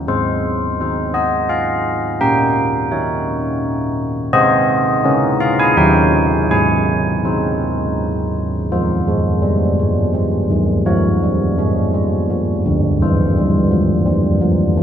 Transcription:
0.08 0.77 G#3 medium
0.08 0.80 C5 medium
0.80 2.18 D#4 soft
0.80 2.18 C5 soft
1.14 1.49 D#5 medium
1.49 2.18 F5 medium
2.21 2.90 A#3 medium
2.21 3.93 G5 medium
2.92 4.28 D#4 soft
2.92 4.28 C#5 soft
4.33 5.02 C4 medium
4.33 5.00 G#4 medium
4.33 5.00 C5 medium
4.33 5.36 D#5 loud
5.04 5.74 C#4 medium
5.04 5.72 G#4 medium
5.04 5.72 A#4 medium
5.40 5.58 F5 medium
5.60 5.77 G#5 loud
5.77 6.48 D#3 medium
5.77 6.46 D#4 soft
5.77 6.46 C#5 soft
5.77 6.47 G5 medium
6.51 7.22 G#3 medium
6.51 8.31 G#5 medium
7.25 8.67 D#4 soft
7.25 8.68 C5 soft
8.72 9.00 F3 medium
8.72 10.83 C5 soft
9.08 9.36 G#3 medium
9.42 9.71 G3 medium
9.79 10.08 G#3 medium
10.14 10.43 G3 medium
10.51 10.79 D#3 medium
10.86 11.15 F3 medium
10.86 12.95 C#5 soft
11.23 11.51 G3 medium
11.59 11.87 G#3 medium
11.94 12.22 G3 medium
12.30 12.58 F3 medium
12.66 12.93 D3 medium
13.02 13.29 E3 medium
13.02 14.83 C5 soft
13.37 13.65 G3 medium
13.71 13.99 F3 medium
14.06 14.34 G3 medium
14.41 14.69 F3 medium
14.78 14.83 E3 medium

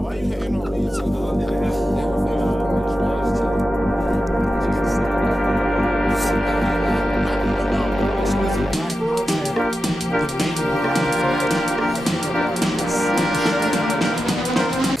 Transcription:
0.00 8.71 G1 medium
0.00 8.69 F3 medium
0.00 4.26 A#3 medium
0.00 8.69 A#3 medium
0.00 4.26 D4 medium
0.00 4.26 F4 medium
0.00 4.26 G4 medium
0.00 8.69 G4 medium
0.00 4.26 A#4 medium
4.28 8.70 A#3 medium
4.28 8.70 D4 medium
4.28 8.70 F4 medium
4.28 8.70 G4 medium
4.28 8.70 A#4 loud
7.62 swell medium
8.73 14.96 F3 medium
8.73 14.96 A#3 medium
8.73 14.96 G4 medium
8.73 snare soft
8.73 closed hi-hat medium
8.73 riser medium
8.90 closed hi-hat medium
9.00 9.22 A#4 medium
9.17 closed hi-hat soft
9.28 9.39 G4 medium
9.28 snare soft
9.28 closed hi-hat medium
9.45 9.52 G4 medium
9.45 closed hi-hat soft
9.56 9.68 A#3 medium
9.56 9.68 D4 medium
9.56 9.68 F4 medium
9.56 9.68 G4 medium
9.56 9.68 A#4 loud
9.56 cross-stick soft
9.73 closed hi-hat soft
9.84 snare medium
9.84 closed hi-hat medium
10.01 closed hi-hat medium
10.11 10.23 A#3 medium
10.11 10.23 D4 medium
10.11 10.23 F4 medium
10.11 10.23 G4 medium
10.11 10.23 A#4 loud
10.29 closed hi-hat soft
10.40 snare medium
10.40 closed hi-hat medium
10.56 11.76 A#3 loud
10.56 11.76 D4 loud
10.56 11.76 F4 loud
10.56 11.76 G4 loud
10.56 11.76 A#4 loud
10.56 closed hi-hat medium
10.84 cross-stick soft
10.95 snare medium
10.95 closed hi-hat medium
11.12 closed hi-hat medium
11.22 11.34 C5 medium
11.40 11.47 C5 medium
11.40 closed hi-hat soft
11.51 snare medium
11.51 closed hi-hat medium
11.68 closed hi-hat soft
11.78 11.90 A#3 medium
11.78 11.90 D4 medium
11.78 11.90 F4 medium
11.78 11.90 G4 medium
11.78 11.90 A#4 loud
11.78 cross-stick soft
11.95 closed hi-hat soft
12.06 snare medium
12.06 closed hi-hat medium
12.23 closed hi-hat medium
12.34 12.45 A#3 loud
12.34 12.46 D4 loud
12.34 12.45 F4 medium
12.34 12.45 G4 medium
12.34 12.45 A#4 loud
12.56 closed hi-hat soft
12.62 snare medium
12.62 closed hi-hat medium
12.78 13.98 A#3 loud
12.78 13.98 D4 loud
12.78 13.98 F4 loud
12.78 13.98 G4 loud
12.78 13.98 A#4 loud
12.78 closed hi-hat medium
13.18 snare medium
13.18 closed hi-hat medium
13.35 closed hi-hat medium
13.45 13.66 A#4 medium
13.45 snare medium
13.62 closed hi-hat soft
13.73 snare medium
13.73 closed hi-hat medium
13.90 closed hi-hat soft
14.00 14.12 A#3 medium
14.00 14.12 D4 medium
14.00 14.12 F4 medium
14.00 14.12 G4 medium
14.00 14.12 A#4 loud
14.00 snare medium
14.18 closed hi-hat soft
14.28 snare medium
14.28 closed hi-hat medium
14.45 closed hi-hat medium
14.56 14.68 A#3 medium
14.56 14.68 D4 loud
14.56 14.68 F4 medium
14.56 14.68 G4 medium
14.56 14.68 A#4 loud
14.56 14.67 C5 medium
14.56 snare medium
14.73 14.80 C5 medium
14.73 closed hi-hat soft
14.84 snare medium
14.84 closed hi-hat medium

